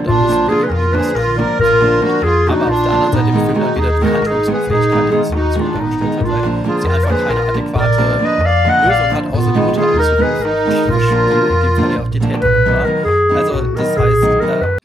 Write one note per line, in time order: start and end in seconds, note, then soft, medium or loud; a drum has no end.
0.06 0.44 A#1 medium
0.06 0.47 D4 medium
0.06 0.50 F4 loud
0.06 darbuka dum medium
0.21 darbuka tek soft
0.27 0.45 D3 medium
0.27 0.45 F3 soft
0.27 0.45 A#3 medium
0.27 0.45 D4 medium
0.32 darbuka tek medium
0.42 darbuka tek soft
0.48 0.65 D3 medium
0.48 0.66 F3 medium
0.48 0.66 A#3 medium
0.48 0.66 D4 medium
0.48 0.65 F4 medium
0.48 0.65 G#4 medium
0.52 darbuka tek soft
0.62 0.71 B4 medium
0.62 darbuka tek soft
0.66 0.97 F2 medium
0.66 0.70 G#4 medium
0.66 0.94 A#4 medium
0.72 0.95 F4 medium
0.72 darbuka tek medium
0.91 1.10 D3 medium
0.91 1.10 F3 soft
0.91 1.11 A#3 medium
0.91 1.11 D4 medium
0.91 1.16 B4 medium
0.91 darbuka tek medium
0.96 1.16 G#4 medium
1.05 darbuka tek soft
1.14 1.42 A#1 medium
1.14 1.40 F4 medium
1.14 1.37 A#4 medium
1.14 darbuka tek medium
1.36 1.55 D3 soft
1.36 1.55 F3 soft
1.36 1.56 A#3 medium
1.36 1.56 D4 medium
1.36 1.59 A#4 medium
1.36 1.57 D5 medium
1.36 darbuka tek medium
1.49 darbuka tek soft
1.59 1.97 A#1 medium
1.59 2.01 F4 loud
1.59 2.00 A#4 loud
1.59 darbuka dum medium
1.71 darbuka tek soft
1.81 1.98 D3 medium
1.81 1.99 F3 medium
1.81 1.99 A#3 medium
1.81 1.99 D4 medium
1.81 darbuka tek medium
1.93 darbuka tek soft
2.01 2.18 D3 medium
2.01 2.19 F3 medium
2.01 2.19 A#3 medium
2.01 2.19 D4 medium
2.01 2.21 F#4 medium
2.01 2.25 A#4 medium
2.01 darbuka tek medium
2.12 darbuka tek soft
2.22 2.49 F2 medium
2.22 2.48 F4 medium
2.22 2.50 G#4 medium
2.22 darbuka tek medium
2.47 2.64 D3 medium
2.47 2.64 F3 soft
2.47 2.64 A#3 medium
2.47 2.65 D4 medium
2.47 2.69 D#4 medium
2.47 2.70 F#4 medium
2.47 darbuka tek medium
2.58 darbuka tek soft
2.67 2.95 A#1 medium
2.67 3.14 D4 medium
2.67 3.12 F4 medium
2.67 darbuka tek medium
2.90 3.09 D3 medium
2.90 3.09 F3 soft
2.90 3.09 A#3 soft
2.90 3.10 D4 medium
2.90 darbuka tek medium
3.02 darbuka tek soft
3.12 3.50 G#1 medium
3.12 3.53 B3 medium
3.12 3.59 D#4 medium
3.12 darbuka dum medium
3.25 darbuka tek soft
3.32 3.51 D#3 medium
3.32 3.52 G#3 medium
3.32 3.52 B3 medium
3.32 3.52 D#4 medium
3.32 darbuka tek medium
3.46 darbuka tek soft
3.54 3.72 D#3 medium
3.54 3.72 G#3 medium
3.54 3.72 B3 medium
3.54 3.72 D#4 medium
3.54 3.76 D#4 medium
3.54 3.80 F#4 medium
3.54 darbuka tek medium
3.67 darbuka tek soft
3.76 4.03 D#2 medium
3.76 4.02 D#4 medium
3.76 4.05 G#4 medium
3.76 darbuka tek medium
4.01 4.18 D#3 medium
4.01 4.19 G#3 medium
4.01 4.19 B3 medium
4.01 4.19 D#4 medium
4.01 4.23 F#4 medium
4.01 4.28 A#4 medium
4.01 darbuka tek medium
4.21 4.49 G#1 medium
4.21 darbuka tek medium
4.26 4.49 D#4 medium
4.26 4.49 G#4 medium
4.46 4.64 D#3 soft
4.46 4.64 G#3 soft
4.46 4.64 B3 medium
4.46 4.65 D#4 medium
4.46 darbuka tek medium
4.52 4.69 G#4 medium
4.52 4.69 B4 medium
4.59 darbuka tek soft
4.67 5.05 G#1 medium
4.67 5.09 G#4 medium
4.67 darbuka dum medium
4.72 5.10 D#4 medium
4.80 darbuka tek soft
4.91 5.07 D#3 medium
4.91 5.08 G#3 medium
4.91 5.08 B3 medium
4.91 5.08 D#4 medium
4.91 darbuka tek medium
5.03 darbuka tek soft
5.10 5.27 D#3 medium
5.10 5.27 G#3 soft
5.10 5.28 B3 medium
5.10 5.28 D#4 medium
5.10 5.21 G#4 medium
5.10 darbuka tek medium
5.15 5.23 F4 medium
5.22 darbuka tek soft
5.29 5.57 D#2 medium
5.29 darbuka tek medium
5.34 5.56 D#4 medium
5.34 5.61 F#4 medium
5.44 darbuka tek soft
5.55 5.73 D#3 medium
5.55 5.73 G#3 medium
5.55 5.73 B3 soft
5.55 5.73 D#4 medium
5.55 darbuka tek medium
5.60 5.79 D4 medium
5.60 5.77 F4 medium
5.65 darbuka tek soft
5.74 6.02 G#1 loud
5.74 6.26 D#4 medium
5.74 darbuka tek medium
5.74 darbuka dum medium
5.80 6.21 B3 medium
5.89 darbuka tek soft
6.01 6.18 D#3 medium
6.01 6.18 G#3 soft
6.01 6.19 B3 soft
6.01 6.19 D#4 medium
6.01 darbuka tek soft
6.11 darbuka tek soft
6.20 6.59 A#1 medium
6.20 darbuka dum medium
6.24 6.47 D4 medium
6.24 6.46 F4 medium
6.33 darbuka tek soft
6.43 6.61 D3 medium
6.43 6.61 F3 medium
6.43 6.62 A#3 medium
6.43 6.62 D4 medium
6.43 darbuka tek medium
6.54 darbuka tek soft
6.64 6.81 D3 medium
6.64 6.82 F3 soft
6.64 6.82 A#3 medium
6.64 6.82 D4 medium
6.64 6.84 F4 medium
6.64 6.88 G#4 medium
6.64 darbuka tek medium
6.74 darbuka tek soft
6.84 7.12 F2 medium
6.84 7.04 F4 medium
6.84 7.05 A#4 medium
6.84 darbuka tek medium
7.03 7.10 A#4 soft
7.03 7.12 D5 medium
7.08 7.26 D3 medium
7.08 7.27 F3 soft
7.08 7.27 A#3 medium
7.08 7.28 D4 medium
7.08 7.31 G#4 medium
7.08 7.31 B4 medium
7.08 darbuka tek medium
7.19 darbuka tek soft
7.28 7.57 A#1 medium
7.28 7.55 F4 medium
7.28 7.55 A#4 medium
7.28 darbuka tek medium
7.54 7.72 D3 medium
7.54 7.72 F3 soft
7.54 7.73 A#3 soft
7.54 7.73 D4 medium
7.54 darbuka tek medium
7.66 darbuka tek soft
7.74 8.13 A#1 medium
7.74 8.17 A#4 medium
7.74 darbuka dum loud
7.80 8.26 D5 medium
7.88 darbuka tek soft
7.98 8.15 D3 medium
7.98 8.16 F3 medium
7.98 8.16 A#3 medium
7.98 8.16 D4 medium
7.98 darbuka tek medium
8.09 darbuka tek soft
8.19 8.36 D3 medium
8.19 8.37 F3 medium
8.19 8.37 A#3 medium
8.19 8.38 D4 medium
8.19 8.41 B4 medium
8.19 darbuka tek medium
8.25 8.47 D#5 medium
8.30 darbuka tek soft
8.38 8.66 F2 medium
8.38 darbuka tek medium
8.44 8.67 D5 medium
8.44 8.71 F5 medium
8.65 8.82 D3 medium
8.65 8.83 F3 medium
8.65 8.83 A#3 medium
8.65 8.83 D4 medium
8.65 8.87 D#5 medium
8.65 darbuka tek medium
8.69 8.91 F#5 medium
8.76 darbuka tek soft
8.84 9.12 A#1 medium
8.84 9.12 D5 medium
8.84 darbuka tek medium
8.90 9.13 F5 medium
9.09 9.28 D3 medium
9.09 9.28 F3 medium
9.09 9.28 A#3 soft
9.09 9.28 D4 medium
9.09 darbuka tek medium
9.24 darbuka tek soft
9.29 9.68 G#1 medium
9.29 9.72 B3 medium
9.34 9.79 F4 medium
9.34 darbuka dum medium
9.47 darbuka tek soft
9.54 9.71 D#3 medium
9.54 9.72 G#3 medium
9.54 9.72 B3 medium
9.54 9.72 D#4 medium
9.54 darbuka tek medium
9.68 darbuka tek soft
9.74 9.91 D#3 medium
9.74 9.92 G#3 soft
9.74 9.92 B3 medium
9.74 9.93 D#4 medium
9.74 9.97 F4 medium
9.74 9.97 G#4 medium
9.79 darbuka tek medium
9.90 10.21 D#2 medium
9.90 darbuka tek soft
9.96 10.19 D#4 medium
9.96 10.23 A#4 loud
9.96 darbuka tek medium
10.18 10.36 D#3 medium
10.18 10.37 G#3 soft
10.18 10.37 B3 medium
10.18 10.37 D#4 medium
10.18 10.42 G#4 medium
10.18 10.43 B4 medium
10.23 darbuka tek medium
10.34 darbuka tek soft
10.39 10.67 G#1 medium
10.39 10.87 A#4 medium
10.44 10.89 D#4 medium
10.44 darbuka tek medium
10.65 10.83 D#3 soft
10.65 10.83 G#3 medium
10.65 10.84 B3 soft
10.65 10.84 D#4 medium
10.65 darbuka tek medium
10.79 darbuka tek soft
10.85 11.24 A#1 medium
10.85 darbuka dum medium
10.89 11.95 F4 loud
10.89 11.94 A#4 loud
11.01 darbuka tek soft
11.09 11.27 D3 medium
11.09 11.27 F3 soft
11.09 11.27 A#3 medium
11.09 11.27 D4 medium
11.09 darbuka tek medium
11.21 darbuka tek soft
11.29 11.47 D3 medium
11.29 11.47 F3 soft
11.29 11.47 A#3 medium
11.29 11.48 D4 medium
11.29 darbuka tek medium
11.42 darbuka tek soft
11.50 11.78 F2 medium
11.50 darbuka tek medium
11.66 darbuka tek soft
11.77 11.94 D3 medium
11.77 11.94 F3 medium
11.77 11.94 A#3 medium
11.77 11.95 D4 medium
11.77 darbuka tek medium
11.97 12.24 A#1 medium
11.97 darbuka dum soft
12.11 darbuka dum medium
12.20 12.38 D3 soft
12.20 12.39 F3 medium
12.20 12.39 A#3 medium
12.20 12.39 D4 medium
12.20 darbuka tek medium
12.34 darbuka tek medium
12.42 12.80 B1 medium
12.42 12.86 B4 loud
12.42 darbuka dum medium
12.65 12.83 D#3 medium
12.65 12.83 F#3 medium
12.65 12.83 B3 medium
12.65 12.83 D#4 medium
12.65 darbuka tek medium
12.85 13.02 D#3 medium
12.85 13.03 F#3 soft
12.85 13.03 B3 soft
12.85 13.03 D#4 medium
12.85 13.03 A#4 medium
12.85 darbuka tek medium
13.04 13.33 F#2 medium
13.04 13.48 G#4 medium
13.08 darbuka tek medium
13.21 darbuka tek soft
13.29 13.48 D#3 medium
13.29 13.48 F#3 soft
13.29 13.49 B3 medium
13.29 13.49 D#4 medium
13.34 darbuka tek soft
13.44 darbuka tek soft
13.50 13.67 B1 medium
13.50 13.77 F#4 medium
13.54 darbuka tek medium
13.54 darbuka dum medium
13.66 darbuka tek soft
13.76 13.94 D#3 soft
13.76 13.95 F#3 soft
13.76 13.95 B3 soft
13.76 13.95 D#4 medium
13.76 13.99 A#4 medium
13.76 darbuka tek medium
13.89 darbuka tek soft
13.97 14.36 B1 medium
13.97 14.42 G#4 loud
13.97 darbuka dum medium
14.21 14.39 D#3 medium
14.21 14.39 F#3 medium
14.21 14.39 B3 medium
14.21 14.39 D#4 medium
14.21 darbuka tek medium
14.40 14.59 D#3 medium
14.40 14.59 F#3 medium
14.40 14.59 B3 medium
14.40 14.59 D#4 medium
14.40 14.63 A#4 medium
14.40 darbuka tek medium
14.61 14.79 F#2 medium
14.61 14.79 B4 medium
14.61 darbuka tek medium